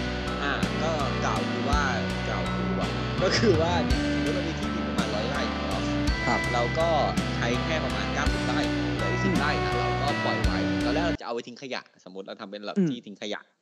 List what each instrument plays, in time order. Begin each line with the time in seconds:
Already playing: fingered electric bass B1, overdriven electric guitar B2 F#3 B3 D4, cello B3, glockenspiel F#6
0.26 fingered electric bass B1, glockenspiel E6, ride
0.63 fingered electric bass B1, overdriven electric guitar B2 F#3 B3 D4, cello A3, snare, ride
0.99 fingered electric bass B1, overdriven electric guitar B2 F#3 B3 D4, cello A3, glockenspiel D6, ride
1.36 fingered electric bass A2, overdriven electric guitar F#3 B3 D4, cello B3, ride
1.72 fingered electric bass F#2, overdriven electric guitar B2 F#3 B3 D4, cello F#3, glockenspiel F#6, kick, ride
2.08 fingered electric bass B1, overdriven electric guitar F#3 B3 D4, ride
2.45 fingered electric bass B1, glockenspiel E6, ride
2.81 fingered electric bass B1, overdriven electric guitar B2 F#3 B3 D4, cello A3, snare
3.16 fingered electric bass B1, overdriven electric guitar B2 F#3 B3 D4, glockenspiel D6, high tom
3.36 mid tom
3.53 fingered electric bass E2, overdriven electric guitar F#3 B3 D4, mid tom
3.57 cello B3
3.89 fingered electric bass D2, overdriven electric guitar D3 G3 A3 D4, glockenspiel G6, kick, ride, crash
3.94 cello D4
4.26 fingered electric bass D2, overdriven electric guitar G3 A3 D4, ride
4.63 fingered electric bass D2, glockenspiel E6, ride
4.98 fingered electric bass D2, overdriven electric guitar D3 G3 A3 D4, cello C4, snare, ride
5.35 fingered electric bass D2, overdriven electric guitar D3 G3 A3, glockenspiel D6, ride
5.39 overdriven electric guitar D4
5.71 fingered electric bass B1, overdriven electric guitar A3 D4, cello D4, ride
5.75 overdriven electric guitar G3
6.07 fingered electric bass C2, overdriven electric guitar C3 E3 A3 E4, cello E4, glockenspiel G6, kick, ride
6.44 fingered electric bass C2, overdriven electric guitar A3 E4, ride
6.48 overdriven electric guitar E3
6.80 fingered electric bass C2, glockenspiel E6, ride
7.17 fingered electric bass C2, overdriven electric guitar C3 E3 A3 E4, cello B3, snare, ride
7.53 fingered electric bass C2, overdriven electric guitar C3 E3 A3 E4, glockenspiel D6, ride
7.90 fingered electric bass C2, overdriven electric guitar E3 A3 E4, cello C4, ride
8.26 fingered electric bass B1, overdriven electric guitar B2 F#3 B3 D4, cello D4, glockenspiel F#6, kick, crash
8.62 fingered electric bass B1, overdriven electric guitar F#3 B3 D4, ride
8.99 fingered electric bass B1, cello E4, glockenspiel E6, ride
9.35 fingered electric bass B1, overdriven electric guitar B2 F#3 B3 D4, cello F#4, snare, ride
9.71 fingered electric bass B1, overdriven electric guitar B2 F#3 B3 D4, glockenspiel D6, ride
10.07 fingered electric bass A2, overdriven electric guitar F#3 B3 D4, cello E4, ride
10.44 fingered electric bass F#2, overdriven electric guitar B2 F#3 B3 D4, cello D4, glockenspiel F#6, kick, ride
10.80 fingered electric bass B1, overdriven electric guitar F#3 B3 D4, ride